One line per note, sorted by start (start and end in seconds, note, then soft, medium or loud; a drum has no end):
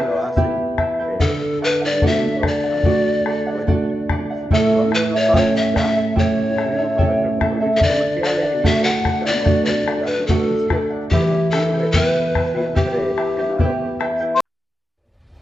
0.00 1.17 E3 medium
0.00 0.35 B3 soft
0.00 0.16 E4 medium
0.00 0.35 E4 soft
0.00 0.35 G4 medium
0.00 0.15 B4 medium
0.00 0.39 B4 medium
0.00 0.16 E5 medium
0.00 0.14 G5 medium
0.15 0.36 E4 soft
0.15 0.36 B4 soft
0.15 0.36 G5 soft
0.36 1.18 B3 soft
0.36 0.78 E4 medium
0.36 1.18 E4 soft
0.36 0.79 G4 medium
0.36 1.18 G4 medium
0.36 0.79 B4 medium
0.36 0.77 E5 medium
0.36 0.79 G5 medium
0.36 bombo low medium
0.78 1.00 E4 medium
0.78 0.99 B4 medium
0.78 0.99 E5 medium
0.78 0.98 G5 medium
0.78 bombo rim medium
0.78 bombo low soft
0.99 1.21 E4 soft
0.99 1.20 B4 soft
0.99 1.20 G5 soft
1.20 4.47 D3 medium
1.20 1.60 A4 medium
1.20 1.59 A4 medium
1.20 1.61 D5 medium
1.20 1.61 F#5 medium
1.20 bombo low medium
1.61 1.82 A4 medium
1.61 1.82 B4 medium
1.61 1.82 D5 medium
1.61 1.80 F#5 medium
1.82 2.02 D5 soft
1.82 2.08 D5 medium
1.82 2.02 F#5 soft
2.02 2.83 A3 soft
2.02 2.83 D4 soft
2.02 2.84 F#4 soft
2.02 2.41 A4 medium
2.02 2.42 D5 medium
2.02 2.42 F#5 medium
2.02 bombo low medium
2.07 2.46 E5 medium
2.42 2.64 A4 medium
2.42 2.63 D5 medium
2.42 2.63 F#5 medium
2.42 bombo rim medium
2.42 bombo low medium
2.47 4.07 D5 loud
2.64 2.84 D5 soft
2.64 2.85 F#5 soft
2.84 3.66 A3 soft
2.84 3.66 D4 soft
2.84 3.66 F#4 soft
2.84 3.25 A4 medium
2.84 3.26 D5 medium
2.84 3.26 F#5 medium
2.84 bombo low medium
3.26 3.47 A4 medium
3.26 3.47 D5 medium
3.26 3.45 F#5 medium
3.26 bombo rim medium
3.47 3.67 D5 soft
3.47 3.67 F#5 medium
3.67 4.48 A3 soft
3.67 4.48 D4 soft
3.67 4.48 F#4 medium
3.67 4.08 A4 medium
3.67 4.09 D5 medium
3.67 4.09 F#5 medium
3.67 bombo low medium
4.09 4.30 A4 medium
4.09 4.31 D5 medium
4.09 4.29 F#5 medium
4.09 bombo rim medium
4.09 bombo low medium
4.30 4.52 D5 soft
4.30 4.51 F#5 medium
4.51 7.78 A2 medium
4.51 4.91 E4 medium
4.51 4.91 A4 medium
4.51 4.92 C#5 medium
4.51 4.91 E5 medium
4.51 4.90 G5 medium
4.51 bombo low medium
4.91 5.13 E4 medium
4.91 5.13 A4 medium
4.91 5.13 B4 medium
4.91 5.12 E5 medium
4.91 5.12 G5 medium
4.91 bombo rim soft
5.14 5.34 E4 soft
5.14 5.33 A4 soft
5.14 5.34 C#5 medium
5.14 5.33 E5 medium
5.34 6.14 A3 soft
5.34 6.14 C#4 soft
5.34 5.75 E4 medium
5.34 6.14 G4 medium
5.34 5.75 A4 medium
5.34 5.75 C#5 medium
5.34 5.58 C#5 medium
5.34 5.75 E5 medium
5.34 5.74 G5 medium
5.34 bombo low medium
5.56 5.76 E5 medium
5.75 5.96 E4 medium
5.75 5.95 A4 medium
5.75 5.95 E5 medium
5.75 6.14 E5 medium
5.75 5.96 G5 medium
5.75 bombo rim medium
5.75 bombo low medium
5.96 6.15 E4 soft
5.96 6.15 A4 soft
5.96 6.15 E5 soft
6.16 6.96 A3 soft
6.16 6.96 C#4 soft
6.16 6.56 E4 medium
6.16 6.97 G4 soft
6.16 6.56 A4 medium
6.16 6.57 C#5 medium
6.16 7.38 C#5 medium
6.16 6.57 E5 medium
6.16 6.56 G5 medium
6.16 bombo low medium
6.57 6.78 E4 medium
6.57 6.77 A4 medium
6.57 6.77 E5 medium
6.57 6.78 G5 medium
6.57 bombo rim soft
6.78 6.97 E4 soft
6.78 6.97 A4 soft
6.78 6.97 E5 medium
6.98 7.80 A3 soft
6.98 7.80 C#4 soft
6.98 7.40 E4 medium
6.98 7.80 G4 medium
6.98 7.40 A4 medium
6.98 7.40 C#5 medium
6.98 7.40 E5 medium
6.98 7.39 G5 medium
6.98 bombo low medium
7.40 7.61 E4 medium
7.40 7.60 A4 medium
7.40 7.59 E5 medium
7.40 7.61 G5 medium
7.40 bombo rim medium
7.40 bombo low medium
7.60 7.82 E4 soft
7.60 7.80 A4 soft
7.60 7.81 E5 soft
7.77 7.84 E5 medium
7.81 11.08 D3 medium
7.81 8.21 A4 medium
7.81 8.22 D5 medium
7.81 8.23 D5 loud
7.81 8.23 F#5 medium
7.81 bombo low medium
8.22 8.43 A4 medium
8.22 8.43 D5 medium
8.22 8.67 D5 medium
8.22 8.41 F#5 medium
8.22 bombo rim soft
8.42 8.63 D5 soft
8.42 8.63 F#5 medium
8.63 9.44 A3 soft
8.63 9.44 D4 soft
8.63 9.45 F#4 medium
8.63 9.04 A4 medium
8.63 9.04 D5 medium
8.63 8.85 E5 medium
8.63 9.05 F#5 medium
8.63 bombo low medium
8.84 9.26 F#5 medium
9.05 9.25 A4 medium
9.05 9.25 D5 medium
9.05 9.23 F#5 medium
9.05 bombo rim medium
9.05 bombo low medium
9.24 9.44 D5 soft
9.24 9.65 D5 medium
9.24 9.44 F#5 soft
9.44 10.26 A3 soft
9.44 10.27 D4 soft
9.44 10.27 F#4 soft
9.44 9.85 A4 medium
9.44 9.86 D5 medium
9.44 9.87 F#5 medium
9.44 bombo low medium
9.65 10.05 D5 medium
9.86 10.08 A4 medium
9.86 10.08 D5 medium
9.86 10.06 F#5 medium
9.86 bombo rim medium
10.06 10.28 B4 medium
10.06 10.29 D5 soft
10.06 10.29 F#5 medium
10.27 11.10 A3 medium
10.27 11.09 D4 soft
10.27 11.10 F#4 medium
10.27 10.90 A4 medium
10.27 10.69 A4 medium
10.27 10.70 D5 medium
10.27 bombo low medium
10.31 10.71 F#5 medium
10.70 10.91 A4 medium
10.70 10.91 D5 medium
10.70 10.89 F#5 medium
10.70 bombo rim medium
10.70 bombo low medium
10.91 11.13 D5 soft
10.91 11.12 F#5 medium
11.10 14.38 E3 medium
11.10 11.52 E4 medium
11.10 11.50 G4 medium
11.10 11.54 G4 medium
11.10 11.53 B4 medium
11.10 11.52 E5 medium
11.10 11.53 G5 medium
11.10 bombo low medium
11.51 11.74 E4 medium
11.51 11.94 A4 medium
11.51 11.73 B4 medium
11.51 11.74 E5 medium
11.51 11.73 G5 medium
11.51 bombo rim medium
11.74 11.95 E4 soft
11.74 11.94 B4 soft
11.74 11.95 G5 soft
11.92 12.75 B3 soft
11.92 12.75 E4 soft
11.92 12.75 G4 medium
11.92 12.37 G4 medium
11.92 12.75 B4 medium
11.92 12.35 B4 medium
11.92 12.34 E5 medium
11.92 bombo low medium
11.96 12.34 E4 medium
11.96 12.35 G5 medium
12.35 12.55 E4 medium
12.35 12.54 B4 medium
12.35 12.56 E5 medium
12.35 12.54 G5 medium
12.35 bombo rim medium
12.35 bombo low medium
12.55 12.74 E4 soft
12.55 12.74 B4 soft
12.55 12.75 G5 soft
12.75 13.57 B3 soft
12.75 13.16 E4 medium
12.75 13.57 E4 soft
12.75 13.17 G4 medium
12.75 13.97 G4 medium
12.75 13.57 G4 soft
12.75 13.17 B4 medium
12.75 13.16 E5 medium
12.75 13.17 G5 medium
12.75 bombo low medium
13.17 13.39 E4 medium
13.17 13.39 B4 medium
13.17 13.39 E5 soft
13.17 13.37 G5 medium
13.17 bombo rim medium
13.38 13.59 E4 soft
13.38 13.59 B4 soft
13.38 13.60 G5 soft
13.59 14.40 B3 soft
13.59 13.99 E4 medium
13.59 14.40 E4 soft
13.59 14.01 G4 medium
13.59 14.40 G4 medium
13.59 14.00 B4 medium
13.59 13.98 E5 medium
13.59 14.01 G5 medium
13.59 bombo low medium
14.00 14.20 E4 medium
14.00 14.20 B4 medium
14.00 14.21 E5 medium
14.00 14.19 G5 medium
14.00 bombo rim medium
14.20 14.40 E4 soft
14.20 14.40 B4 soft
14.20 14.40 G5 medium
14.35 14.40 C5 medium
14.35 14.40 C6 medium